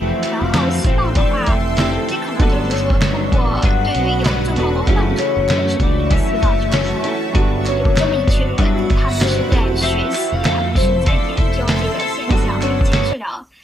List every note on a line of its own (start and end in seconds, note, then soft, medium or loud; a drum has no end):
0.00 0.11 F1 loud
0.00 0.23 F2 medium
0.00 0.23 E3 medium
0.00 1.74 E3 medium
0.00 0.23 A3 medium
0.00 0.22 C4 medium
0.00 1.72 C4 medium
0.00 1.74 G4 medium
0.00 1.75 A4 medium
0.00 2.36 A4 medium
0.00 0.44 E5 loud
0.00 2.37 A5 medium
0.00 2.37 C6 medium
0.00 2.37 E6 medium
0.23 0.54 E3 soft
0.23 0.55 A3 soft
0.23 0.54 C4 medium
0.23 clap medium
0.23 closed hi-hat loud
0.42 0.52 F1 medium
0.42 0.87 F5 loud
0.54 0.79 F2 loud
0.54 0.85 F2 medium
0.54 0.86 E3 medium
0.54 0.86 A3 medium
0.54 0.85 C4 medium
0.54 snare loud
0.54 clap medium
0.54 closed hi-hat medium
0.84 1.24 A1 medium
0.84 1.17 A3 soft
0.84 1.16 C4 medium
0.84 1.16 C5 loud
0.84 kick loud
0.84 closed hi-hat medium
0.89 1.16 E3 soft
1.15 1.47 F2 medium
1.15 1.48 E3 medium
1.15 1.47 A3 medium
1.15 1.46 C4 medium
1.15 1.49 D5 loud
1.15 kick loud
1.15 closed hi-hat medium
1.46 1.97 F1 medium
1.46 1.78 E3 soft
1.46 1.79 A3 medium
1.46 1.78 C4 medium
1.46 2.09 E5 loud
1.46 kick medium
1.46 closed hi-hat medium
1.77 2.09 F2 medium
1.77 2.10 E3 medium
1.77 2.09 A3 medium
1.77 2.39 C4 soft
1.77 2.40 E4 soft
1.77 2.40 G4 soft
1.77 2.41 A4 medium
1.77 snare loud
1.77 clap medium
1.77 closed hi-hat medium
1.81 2.08 C4 medium
2.09 2.41 E3 soft
2.09 2.41 A3 medium
2.09 2.40 C4 soft
2.09 closed hi-hat medium
2.37 3.29 G1 loud
2.37 2.71 G2 medium
2.37 4.51 B3 medium
2.37 4.52 D4 medium
2.37 4.85 F#4 medium
2.37 4.53 F#4 medium
2.37 4.85 F#5 medium
2.37 4.85 B5 medium
2.37 kick loud
2.37 closed hi-hat medium
2.41 2.72 F#3 medium
2.41 2.72 B3 loud
2.41 2.70 D4 loud
2.41 4.54 A4 medium
2.71 3.01 F#3 soft
2.71 3.01 B3 soft
2.71 3.02 D4 medium
2.71 3.35 C#5 medium
2.71 clap medium
2.71 closed hi-hat medium
2.90 kick medium
3.01 3.32 G2 medium
3.01 3.33 F#3 medium
3.01 3.33 B3 medium
3.01 3.32 D4 medium
3.01 snare loud
3.01 clap medium
3.01 closed hi-hat medium
3.32 3.57 A1 medium
3.32 3.63 F#3 soft
3.32 3.64 B3 soft
3.32 3.64 D4 soft
3.32 3.63 D5 medium
3.32 kick loud
3.32 closed hi-hat medium
3.62 3.94 G2 medium
3.62 3.88 G2 loud
3.62 3.95 F#3 medium
3.62 3.95 B3 medium
3.62 3.94 D4 medium
3.62 4.53 F#5 loud
3.62 kick loud
3.62 closed hi-hat medium
3.95 4.58 B1 medium
3.95 4.26 F#3 soft
3.95 4.27 B3 soft
3.95 4.26 D4 soft
3.95 closed hi-hat medium
4.24 4.57 G2 medium
4.24 4.57 F#3 medium
4.24 4.57 B3 medium
4.24 snare loud
4.24 clap medium
4.24 closed hi-hat medium
4.29 4.56 D4 medium
4.56 4.81 E1 medium
4.56 4.87 F#3 medium
4.56 4.87 B3 medium
4.56 4.88 B3 medium
4.56 4.88 D4 medium
4.56 4.88 F#4 medium
4.56 4.88 A4 medium
4.56 closed hi-hat medium
4.86 5.12 F#1 medium
4.86 5.18 F#2 medium
4.86 6.99 C#3 medium
4.86 5.18 E3 medium
4.86 5.19 A3 medium
4.86 5.17 C#4 loud
4.86 7.00 E4 medium
4.86 7.32 F#4 medium
4.86 7.01 F#4 medium
4.86 7.32 E5 medium
4.86 7.33 A5 medium
4.86 7.33 C#6 loud
4.86 kick loud
4.86 closed hi-hat medium
4.91 4.97 G#4 medium
4.98 7.05 A4 medium
5.18 5.48 E3 soft
5.18 5.49 A3 medium
5.18 5.49 C#4 medium
5.18 5.76 C#5 loud
5.18 clap medium
5.18 closed hi-hat medium
5.37 5.47 F#1 loud
5.48 5.80 F#2 medium
5.48 5.74 F#2 loud
5.48 5.80 E3 medium
5.48 5.79 A3 medium
5.48 5.81 C#4 medium
5.48 snare loud
5.48 clap medium
5.48 closed hi-hat medium
5.80 6.20 C#2 medium
5.80 6.10 E3 soft
5.80 6.10 A3 soft
5.80 6.15 D5 loud
5.80 kick loud
5.80 closed hi-hat medium
6.10 6.42 F#2 medium
6.10 6.42 E3 medium
6.10 6.41 A3 medium
6.10 6.39 C#4 medium
6.10 6.73 E5 loud
6.10 kick medium
6.10 closed hi-hat medium
6.40 6.92 F#1 medium
6.40 6.71 E3 soft
6.40 6.72 A3 medium
6.40 6.72 C#4 soft
6.40 kick medium
6.40 closed hi-hat medium
6.72 7.03 F#2 medium
6.72 7.04 E3 medium
6.72 7.02 A3 medium
6.72 7.01 C#4 medium
6.72 7.19 C#5 medium
6.72 snare loud
6.72 clap medium
6.72 closed hi-hat medium
7.02 7.34 E3 soft
7.02 7.34 A3 soft
7.02 7.34 C#4 medium
7.02 7.35 C#4 soft
7.02 7.36 E4 soft
7.02 7.34 F#4 soft
7.02 closed hi-hat medium
7.07 7.35 A4 medium
7.32 8.24 G1 loud
7.32 7.65 G2 medium
7.32 7.66 F#3 medium
7.32 9.46 G3 medium
7.32 7.65 B3 loud
7.32 9.47 D4 medium
7.32 7.64 D4 medium
7.32 9.49 F#4 medium
7.32 9.48 F#4 medium
7.32 9.49 F#5 medium
7.32 9.49 B5 medium
7.32 kick loud
7.32 closed hi-hat medium
7.37 9.49 A4 medium
7.65 7.96 F#3 soft
7.65 7.97 B3 medium
7.65 7.96 D4 medium
7.65 8.31 C#5 loud
7.65 clap medium
7.65 closed hi-hat medium
7.85 kick medium
7.96 8.28 G2 medium
7.96 8.28 F#3 medium
7.96 8.27 B3 medium
7.96 8.26 D4 medium
7.96 snare loud
7.96 clap medium
7.96 closed hi-hat medium
8.27 8.52 G1 medium
8.27 8.57 F#3 soft
8.27 8.58 B3 soft
8.27 8.58 D4 medium
8.27 8.62 D5 medium
8.27 kick loud
8.27 closed hi-hat medium
8.58 8.89 G2 medium
8.58 8.84 G2 loud
8.58 8.89 F#3 medium
8.58 8.90 B3 medium
8.58 8.88 D4 medium
8.58 9.23 E5 loud
8.58 kick loud
8.58 closed hi-hat medium
8.89 9.40 G1 medium
8.89 9.20 F#3 soft
8.89 9.21 B3 soft
8.89 9.20 D4 medium
8.89 kick medium
8.89 closed hi-hat medium
9.20 9.51 G2 medium
9.20 9.52 F#3 medium
9.20 9.51 D4 medium
9.20 9.71 C5 medium
9.20 snare loud
9.20 clap medium
9.20 closed hi-hat medium
9.49 10.01 F1 loud
9.49 11.95 E3 medium
9.49 11.94 C4 medium
9.49 9.81 E4 medium
9.49 11.96 G4 medium
9.49 9.82 A4 medium
9.49 12.28 A4 medium
9.49 12.28 A5 medium
9.49 12.28 C6 medium
9.49 12.28 E6 medium
9.49 kick loud
9.49 closed hi-hat medium
9.53 9.82 C4 soft
9.53 11.97 A4 medium
9.82 10.13 F3 medium
9.82 10.13 C4 medium
9.82 10.13 E4 medium
9.82 10.11 A4 medium
9.82 10.36 E5 loud
9.82 closed hi-hat medium
10.12 10.44 C4 soft
10.12 10.45 E4 medium
10.12 10.44 A4 medium
10.12 clap medium
10.12 closed hi-hat medium
10.32 10.42 F1 medium
10.32 10.77 F5 loud
10.44 10.77 F2 loud
10.44 10.75 F3 medium
10.44 10.75 C4 medium
10.44 10.73 A4 medium
10.44 snare loud
10.44 clap medium
10.44 closed hi-hat medium
10.74 11.15 F1 medium
10.74 11.06 C4 soft
10.74 11.06 E4 soft
10.74 11.06 A4 medium
10.74 11.05 C5 medium
10.74 kick loud
10.74 closed hi-hat medium
11.06 11.37 F3 medium
11.06 11.37 C4 medium
11.06 11.36 E4 medium
11.06 11.35 A4 medium
11.06 11.36 D5 loud
11.06 kick loud
11.06 closed hi-hat medium
11.36 11.87 F1 medium
11.36 11.67 C4 soft
11.36 11.68 E4 medium
11.36 11.68 A4 medium
11.36 11.97 E5 loud
11.36 kick medium
11.36 closed hi-hat medium
11.68 11.99 F3 medium
11.68 11.99 C4 medium
11.68 12.00 E4 medium
11.68 11.98 A4 medium
11.68 snare loud
11.68 clap medium
11.68 closed hi-hat medium
11.99 12.30 C4 soft
11.99 12.31 E4 soft
11.99 12.30 A4 medium
11.99 closed hi-hat medium
12.28 13.13 G1 medium
12.28 13.13 F#3 medium
12.28 12.61 G3 medium
12.28 13.13 B3 medium
12.28 12.62 B3 medium
12.28 13.13 D4 medium
12.28 12.62 D4 medium
12.28 13.13 B4 medium
12.28 13.13 B5 medium
12.28 kick loud
12.28 closed hi-hat medium
12.32 12.61 F#4 loud
12.32 13.13 A4 medium
12.62 12.92 B3 soft
12.62 12.94 D4 soft
12.62 12.93 F#4 medium
12.62 13.13 C#5 medium
12.62 clap medium
12.62 closed hi-hat medium
12.81 kick loud
12.93 13.13 G3 medium
12.93 13.13 B3 medium
12.93 13.13 D4 medium
12.93 13.13 F#4 medium
12.93 snare loud
12.93 clap medium
12.93 closed hi-hat medium